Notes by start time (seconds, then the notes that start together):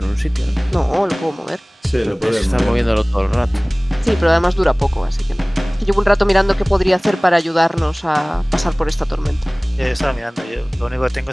Already playing: A#1
0.36 ride
0.57 snare
0.73 A#1, kick, ride
0.94 snare
1.10 snare, ride
1.48 ride
1.85 kick, ride
2.04 ride
2.22 snare, ride
2.42 A#1
2.59 snare, ride
2.79 ride
2.97 ride
3.33 kick, ride
3.54 snare
3.70 F1, ride
3.91 snare
4.07 D2, snare, ride
4.44 F1, ride
4.63 F1, ride
4.81 D#1, kick, ride
5.19 ride
5.38 D#1, snare
5.56 snare, ride
5.92 ride
6.29 ride
6.50 snare
6.66 D#1, kick, ride
6.87 snare
7.04 snare, ride
7.41 ride
7.77 kick, ride
7.97 ride
8.15 snare, ride
8.34 D#1
8.52 snare, ride
8.72 ride
8.89 ride
9.25 kick, ride
9.46 snare
9.62 A#1, ride
9.83 snare
9.99 F#1, snare, ride
10.36 snare, ride
10.56 F#1
10.73 A#1, kick, ride
11.10 ride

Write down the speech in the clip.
en un sitio, ¿no? No, lo puedo mover. Sí, lo Pues puedes está moviéndolo todo el rato. Sí, pero además dura poco, así que nada. Es que llevo un rato mirando qué podría hacer para ayudarnos a pasar por esta tormenta. Yo estaba mirando, yo lo único que tengo